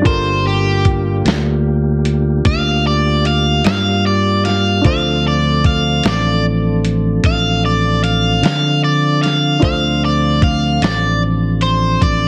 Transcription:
0.02 1.21 G1 medium
0.02 4.79 D4 medium
0.02 4.79 F4 soft
0.02 4.80 F4 medium
0.02 4.80 A4 soft
0.02 4.80 A#4 medium
0.02 kick loud
0.02 closed hi-hat medium
0.06 4.81 A#3 medium
0.06 4.81 D4 medium
0.06 4.81 G4 medium
0.06 0.44 C5 medium
0.47 0.85 G4 medium
0.85 kick medium
0.85 closed hi-hat medium
1.25 2.41 D2 medium
1.25 snare loud
1.25 closed hi-hat medium
2.05 closed hi-hat medium
2.45 3.61 D2 medium
2.45 2.84 F5 medium
2.45 kick medium
2.45 closed hi-hat medium
2.87 3.25 D5 medium
3.25 3.64 F5 medium
3.25 closed hi-hat medium
3.64 4.80 G2 medium
3.64 4.04 F5 medium
3.64 snare loud
3.64 closed hi-hat medium
4.07 4.44 D5 medium
4.45 4.84 F5 medium
4.45 snare soft
4.45 closed hi-hat medium
4.81 6.00 D2 medium
4.81 9.59 F3 medium
4.81 9.59 C4 medium
4.81 9.57 D4 soft
4.81 9.59 D4 medium
4.81 9.58 F4 soft
4.81 9.58 A4 medium
4.81 9.59 A4 soft
4.81 kick medium
4.81 closed hi-hat medium
4.86 9.59 C5 medium
4.86 5.24 F5 medium
5.28 5.65 D5 medium
5.64 6.04 F5 medium
5.64 kick medium
5.64 closed hi-hat medium
6.03 7.20 A1 medium
6.03 snare medium
6.03 closed hi-hat medium
6.08 6.45 D5 medium
6.85 closed hi-hat medium
7.24 8.39 A1 medium
7.24 7.64 F5 medium
7.24 kick medium
7.24 closed hi-hat medium
7.66 8.03 D5 medium
8.04 8.42 F5 medium
8.04 closed hi-hat medium
8.42 9.58 D3 medium
8.42 8.83 F5 medium
8.42 snare loud
8.42 closed hi-hat medium
8.84 9.22 D5 medium
9.23 9.61 F5 medium
9.23 snare soft
9.23 closed hi-hat medium
9.59 10.78 D2 medium
9.59 12.28 F3 medium
9.59 12.28 A3 medium
9.59 12.28 C4 medium
9.59 12.28 D4 soft
9.59 12.28 D4 medium
9.59 12.28 F4 soft
9.59 12.28 A4 soft
9.59 12.28 C5 medium
9.59 kick medium
9.59 closed hi-hat medium
9.65 10.02 F5 medium
10.05 10.42 D5 medium
10.42 10.82 F5 medium
10.42 kick medium
10.42 closed hi-hat medium
10.82 11.97 A1 medium
10.82 11.21 D5 medium
10.82 snare medium
10.82 closed hi-hat medium
11.61 12.01 C5 medium
11.61 closed hi-hat soft
12.02 12.28 A1 medium
12.02 12.28 D5 medium
12.02 kick medium
12.02 closed hi-hat medium

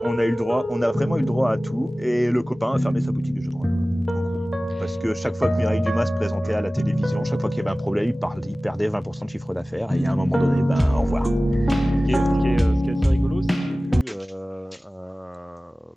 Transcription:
0.00 2.75 A4 medium
0.00 2.75 B4 medium
0.05 0.51 A#4 medium
0.50 3.14 G#4 medium
0.94 1.58 B2 soft
0.94 1.59 D#3 soft
0.94 1.59 G#3 soft
2.73 3.37 C#3 soft
2.73 3.37 F3 soft
2.73 3.38 B3 medium
3.63 5.42 F#2 soft
3.63 5.42 F3 soft
3.63 5.42 A#3 medium
4.08 4.28 A#4 medium
4.53 5.45 C#5 medium
5.42 5.83 F#2 soft
5.42 5.83 F3 soft
5.42 5.83 A#3 medium
5.42 5.88 D#5 medium
5.86 7.08 C#5 medium
6.76 9.86 B2 soft
6.76 9.86 D#3 soft
6.76 9.86 G#3 medium
7.03 8.79 B4 medium
9.90 10.35 C#3 soft
9.90 10.76 F3 soft
9.90 10.76 B3 soft
10.34 11.66 C#3 medium
10.34 11.24 A#3 medium
10.34 11.65 A#4 medium
10.79 11.49 F#1 loud
10.79 kick loud
10.79 closed hi-hat medium
11.24 13.89 G#3 medium
11.24 13.89 A#3 medium
11.24 13.89 F4 medium
11.24 shaker soft
11.53 12.55 G#1 medium
11.68 12.11 F3 medium
11.68 12.12 C#4 loud
11.68 closed hi-hat medium
11.72 snare loud
12.13 13.89 F3 medium
12.13 13.98 C#4 loud
12.13 shaker medium
12.58 kick loud
12.58 closed hi-hat medium
12.87 muted upright bass stroke soft
13.02 13.45 A#1 medium
13.02 kick medium
13.02 closed hi-hat soft
13.02 shaker soft
13.49 snare loud
13.49 closed hi-hat medium
13.92 14.01 G#1 loud
13.92 14.01 D#3 medium
13.92 14.01 A#3 medium
13.92 14.01 B3 medium
13.92 14.01 F#4 medium
13.92 kick loud
13.92 closed hi-hat soft
13.92 shaker soft

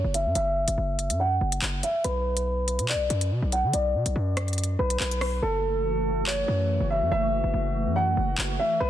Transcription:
0.00 0.11 C#5 medium
0.04 0.27 F#1 loud
0.14 0.33 E5 medium
0.14 closed hi-hat medium
0.25 0.35 F#2 loud
0.35 0.66 F#1 loud
0.35 1.16 E5 medium
0.35 closed hi-hat medium
0.68 0.77 F#1 loud
0.68 closed hi-hat medium
0.78 1.12 F#1 loud
0.99 closed hi-hat medium
1.10 1.40 F#2 loud
1.10 closed hi-hat medium
1.20 1.79 F#5 medium
1.41 1.61 F#1 loud
1.52 closed hi-hat medium
1.62 1.82 F#1 loud
1.62 clap loud
1.62 closed hi-hat medium
1.83 2.02 E5 medium
1.83 closed hi-hat medium
2.04 2.81 B1 loud
2.04 2.85 B4 loud
2.04 closed hi-hat medium
2.37 closed hi-hat medium
2.68 closed hi-hat medium
2.79 2.96 B2 loud
2.79 closed hi-hat medium
2.89 3.49 D5 medium
2.89 clap loud
2.89 closed hi-hat medium
2.95 3.09 B1 loud
3.10 3.33 F#2 loud
3.10 closed hi-hat medium
3.21 closed hi-hat medium
3.31 3.42 B2 loud
3.42 3.65 B1 loud
3.52 3.71 F#5 medium
3.52 closed hi-hat medium
3.64 3.73 D3 loud
3.73 3.96 B1 loud
3.73 4.75 D5 medium
3.73 closed hi-hat medium
3.95 4.05 B2 loud
4.06 4.15 B1 loud
4.06 closed hi-hat medium
4.16 4.77 F#2 loud
4.37 cross-stick medium
4.37 closed hi-hat medium
4.48 closed hi-hat soft
4.53 closed hi-hat medium
4.58 closed hi-hat medium
4.64 closed hi-hat medium
4.79 4.99 B1 loud
4.79 4.98 B4 medium
4.90 closed hi-hat medium
5.00 5.41 B1 loud
5.00 5.40 B4 medium
5.00 clap loud
5.00 closed hi-hat soft
5.11 closed hi-hat medium
5.21 cross-stick medium
5.21 open hi-hat medium
5.42 6.44 F#1 loud
5.42 8.77 E3 medium
5.42 8.77 A3 medium
5.42 8.89 F#4 medium
5.42 6.23 A4 medium
6.27 6.87 C#5 medium
6.27 clap loud
6.48 6.79 F#2 loud
6.80 7.03 F#1 loud
6.90 7.09 E5 medium
7.01 7.11 F#2 medium
7.11 7.42 F#1 loud
7.11 7.92 E5 loud
7.44 7.53 F#1 loud
7.54 7.88 F#1 loud
7.86 8.16 F#2 loud
7.96 8.55 F#5 medium
8.17 8.37 F#1 loud
8.38 8.58 F#1 loud
8.38 clap loud
8.59 8.78 E5 medium
8.80 8.89 B1 loud
8.80 8.89 D3 medium
8.80 8.89 B3 medium
8.80 8.89 B4 loud

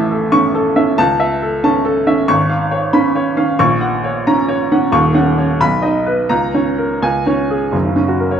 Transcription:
0.00 0.94 A1 medium
0.00 0.95 A2 medium
0.00 0.24 E5 medium
0.00 0.98 A5 medium
0.11 0.46 A4 medium
0.32 0.67 C#4 medium
0.32 0.67 C#6 medium
0.55 0.89 A4 medium
0.76 0.98 C#4 medium
0.76 0.98 E5 medium
0.98 2.25 C#2 medium
0.98 1.33 A5 loud
1.20 1.55 E5 medium
1.42 1.77 A4 medium
1.64 1.98 C#4 medium
1.64 1.98 A5 medium
1.85 2.20 A4 medium
2.07 2.28 C#4 medium
2.07 2.29 E5 medium
2.28 3.55 G#1 medium
2.28 2.63 C#6 loud
2.50 2.84 F5 medium
2.71 3.06 C#5 medium
2.93 3.28 C#4 medium
2.93 3.28 B5 medium
3.15 3.50 C#5 medium
3.37 3.59 C#4 medium
3.37 3.59 F5 medium
3.59 4.88 A#1 medium
3.59 3.94 C#6 medium
3.81 4.16 F#5 medium
4.04 4.39 C#5 medium
4.27 4.62 C#4 medium
4.27 4.62 A#5 medium
4.48 4.84 C#5 medium
4.72 4.93 C#4 medium
4.72 4.93 F#5 medium
4.92 5.58 D#1 medium
4.92 5.58 D#2 medium
4.92 5.28 C#6 medium
5.14 5.50 C#4 medium
5.14 5.51 F#5 medium
5.38 5.60 C#5 medium
5.60 6.29 B1 medium
5.60 5.98 B5 medium
5.82 6.21 D#4 medium
5.82 6.20 D#5 medium
6.06 6.30 B4 medium
6.29 7.00 C#2 medium
6.29 6.68 A#5 medium
6.54 6.93 C#4 medium
6.54 6.93 C#5 medium
6.78 7.02 A#4 medium
7.02 7.71 C#2 medium
7.02 7.40 G#5 medium
7.26 7.64 C#4 medium
7.26 7.64 C#5 medium
7.50 7.74 G#4 medium
7.72 8.40 F#1 medium
7.72 8.40 F#2 medium
7.85 8.03 C#3 medium
7.96 8.15 C#4 medium
8.08 8.26 F#4 medium
8.20 8.38 A#4 soft
8.31 8.40 C#5 medium

